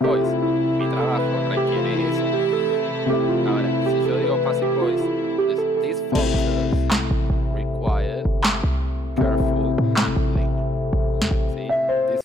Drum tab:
CC |----------------|----------------|----------------|----------------|
CP |----------------|----------------|----------------|----------------|
SD |----------------|----------------|----------------|----------------|

CC |x---------------|----------------|----------------|----------------|
CP |--------x-------|--------x-------|--------x-------|----------------|
SD |--------o-------|--------o-------|--------o-------|-----o----------|